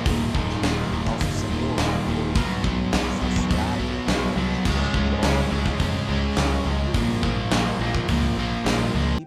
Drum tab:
CC |----------------|----------------|x---------------|----------------|
HH |o---o---o---o---|o---o---o---o---|----o---o---o---|o---o---o---o---|
SD |---oo--o----o---|----o-------o---|----o--o----o---|----o-------o---|
BD |o-o----oo-------|o-o----oo-------|o-o----oo-------|o-o----oo-------|